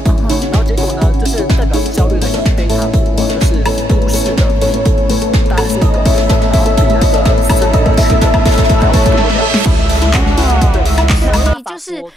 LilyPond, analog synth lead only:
\new Staff \with { instrumentName = "Analog synth lead" } { \time 4/4 \key a \lydian \tempo 4 = 125 e''8 fis''4 fis''8 fis''8 e''8 r4 | dis''8 e''4 e''8 e''8 dis''8 r4 | b'8 cis''4 cis''8 cis''8 b'8 r4 | dis''8 e''4 e''8 e''8 dis''8 r4 |
dis''8 e''4 e''8 e''8 cis''8 r4 | e''4 fis''8 fis''4 e''8 dis''4 | }